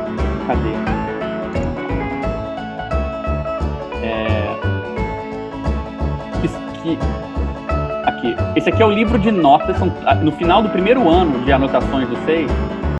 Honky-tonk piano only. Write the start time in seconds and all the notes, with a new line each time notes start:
0.05 C#5 E5 A5
0.17 C#5 E5 G5
0.39 C#5 E5 A5
0.52 C#5 E5 A5
0.74 C#5 E5 A5
0.87 C#5 E5 A5
1.07 C#5 E5 B5
1.20 C#5 E5 F#5
1.41 C#5 E5 G5
1.54 B4 E5 G#5
1.76 B4 E5 G#5
1.89 B4 E5 G#5
2.10 B4 E5 G#5
2.23 C#5 E5 A5
2.45 C#5 E5 A5
2.57 C#5 E5 A5
2.78 C#5 E5 A5
2.92 C#5 E5 G5
3.13 C#5 E5 A5
3.25 C#5 E5 A5
3.46 C#5 E5 A5
3.58 D5 F#5 A5
3.80 D5 F#5 A5
3.92 D5 F#5 A5
4.14 D5 F#5 B5
4.28 D5 F#5 A5
4.48 D5 F#5 A5
4.61 D5 F#5 A5
4.83 D5 F#5 A5
4.96 C#5 E5 A5
5.17 C#5 E5 A5
5.30 C#5 E5 G5
5.51 C#5 E5 B5
5.64 C#5 E5 A5
5.85 C#5 E5 A5
5.98 C#5 E5 A5
6.19 C#5 E5 A5
6.32 C#5 E5 F#5
6.53 C#5 E5 F#5
6.66 C#5 E5 A5
6.87 C#5 E5 A5
7.00 C#5 E5 G5
7.22 C#5 E5 A5
7.34 C#5 E5 A5
7.55 C#5 E5 A5
7.67 D5 F#5 A5
7.88 D5 F#5 A5
8.02 D5 F#5 A5
8.23 D5 F#5 A5
8.37 D5 F#5 A5
8.58 D5 F#5 A5
8.71 D5 F#5 A5
8.92 D5 F#5 A5
9.05 D5 F#5 A5
9.26 D5 F#5 A5
9.40 D5 F#5 A5
9.60 D5 F#5 B5
9.73 D5 F#5 A5
9.95 D5 F#5 A5
10.08 D5 F#5 A5
10.30 D5 F#5 B5
10.43 C#5 E5 A5
10.64 C#5 E5 A5
10.77 C#5 E5 F#5
10.98 C#5 E5 A5
11.12 C#5 E5 A5
11.34 C#5 E5 A5
11.46 C#5 E5 A5
11.68 C#5 E5 F#5
11.80 C#5 E5 F#5
12.01 C#5 E5 A5
12.14 C#5 E5 G5
12.35 C#5 E5 A5
12.48 C#5 E5 A5
12.70 C#5 E5 A5
12.82 C#5 E5 A5